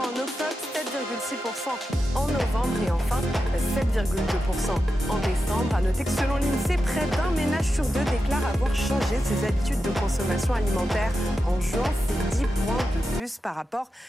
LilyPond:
<<
  \new Staff \with { instrumentName = "Supersaw synth" } { \time 4/4 \key f \minor \tempo 4 = 127 <aes c' f' c'' f''>8 r16 <aes c' f' c'' ees''>16 <aes c' f' c'' f''>8 r16 <aes c' f' c'' ees''>16 <aes c' f' c'' f''>8 <aes c' f' c'' f''>8 <aes c' f' c'' f''>8 <aes c' f' c'' f''>8 | <aes c' f' c'' f''>8 r16 <aes c' f' c'' ees''>16 c'8 <aes c' f' c'' g''>8 r16 <aes c' f' c'' g''>16 <aes c' f' c'' g''>16 <aes c' f' c'' g''>16 <aes c' f' c'' g''>8 <aes c' f' c'' aes''>8 | <g ees' bes'>8 r16 <g ees' f' bes' ees''>16 r8 <g ees' f' bes' g''>8 <g g''>16 <g ees' f' bes' g''>16 <g ees' f' bes' g''>16 <g ees' f' bes' g''>16 r8 <g ees' f' bes' bes''>8 | <aes c' f' c'' f''>8 r16 <aes c' f' c'' ees''>16 <aes c' f' c'' f''>8 <aes c' f' c'' g''>8 <aes c' c''>16 <aes c' f' c'' g''>16 <aes c' f' c'' g''>16 <aes c' f' c'' g''>16 <aes c' f' c'' g''>8 <aes c' f' c'' aes''>8 |
<aes des' f' des'' f''>8 r16 <aes des' f' des'' ees''>16 <des' des''>8 <aes des' f' des'' aes''>8 <aes des' f' des''>16 <aes des' f' des'' aes''>16 <aes des' f' des'' aes''>16 <aes des' f' des'' aes''>16 <aes des' f' aes''>8 <aes des' f' des'' bes''>8 | <aes c' f' c'' f''>8 r16 <aes c' f' c'' ees''>16 <c' f' c'' f''>8 <aes c' f' c'' g''>8 c'16 <aes c' f' c'' g''>16 <aes c' f' c'' g''>16 <aes c' f' c'' g''>16 <aes c' f' c''>8 <aes c' f' c'' aes''>8 | <g ees' f' bes' f''>8 r16 <g ees' f' bes' ees''>16 <ees' f' f''>8 <g ees' f' bes' g''>8 r16 <g ees' f' bes' g''>16 <g ees' f' bes' g''>16 <g ees' f' bes' g''>16 r8 <g ees' f' bes' bes''>8 | }
  \new Staff \with { instrumentName = "Analog synth bass" } { \clef bass \time 4/4 \key f \minor r1 | f,,8. f,,16 f,,8 f,,8 f,,16 f,,16 f,,16 f,,16 f,8 f,,8 | ees,,8. ees,,16 ees,,8 ees,,8 ees,,16 ees,,16 ees,,16 ees,,16 ees,,8 ees,8 | f,,8. f,,16 f,,8 f,,8 f,,16 f,,16 f,,16 f,,16 f,,8 f,8 |
des,8. des,16 des,8 des,8 des,16 des,16 des,16 des,16 des,8 des,8 | f,,8. f,,16 f,,8 f,,8 f,,16 f,,16 f,,16 f,,16 f,8 f,,8 | ees,,8. ees,,16 ees,,8 ees,,8 ees,,16 ees,,16 ees,,16 ees,,16 ees,8 ees,,8 | }
  \new DrumStaff \with { instrumentName = "Drums" } \drummode { \time 4/4 <hh bd sn>16 <hh sn>16 <hho sn>16 <hh sn>16 <hh bd sn>16 <hh sn>16 <hho sn>16 <hh sn>16 r4 sn16 sn8 sn16 | <cymc hh bd>16 hh16 hho16 hh16 <hc hh bd>16 hh16 hho16 <hh ss>16 <hh bd>16 <hc hh>16 hho16 hh16 <hc hh bd>16 <hh ss>16 hho16 hh16 | <hh bd>16 hh16 hho16 <hc hh>16 <hc hh bd>16 hh16 hho16 <hh ss>16 <hh bd>16 <hh ss>16 hho16 hh16 <hc hh bd>16 hh16 hho16 hh16 | <hh bd>16 hh16 hho16 hh16 <hc hh bd>16 hh16 hho16 <hh ss>16 <hh bd>16 <hc hh>16 hho16 hh16 <hc hh bd>16 <hh ss>16 hho16 hh16 |
<hh bd>16 hh16 hho16 <hc hh>16 <hc hh bd>16 hh16 hho16 <hh ss>16 <hh bd>16 <hh ss>16 hho16 hh16 <hc hho bd>16 hh16 hho16 hh16 | <hh bd>16 hh16 hho16 hh16 <hc hh bd>16 hh16 hho16 <hh ss>16 <hh bd>16 <hc hh>16 hho16 hh16 <hc hh bd>16 <hh ss>16 hho16 hh16 | <hh bd>16 hh16 hho16 <hc hh>16 <hc hh bd>16 hh16 hho16 <hh ss>16 <hh bd>16 <hh ss>16 hho16 hh16 <hc hh bd>16 hh16 hho16 hh16 | }
>>